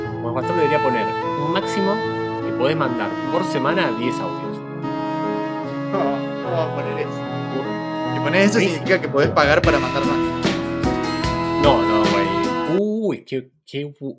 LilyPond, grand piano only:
\new Staff \with { instrumentName = "Grand piano" } { \clef bass \time 4/4 \key e \major \tempo 4 = 75 a,8 e8 a8 e8 a8 a,8 e8 a8 | cis8 gis8 cis8 gis8 cis8 gis8 cis8 gis8 | b,8 gis8 b,8 gis8 b,8 fis8 b8 fis8 | e8 b8 e8 b8 e8 b8 e8 b8 | }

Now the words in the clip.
como WhatsApp debería poner un máximo que podés mandar por semana 10 audios. ¿Cómo va a poner eso? Si pones eso significa que podés pagar para mandar más. No, no, güey. Uy, qué, qué,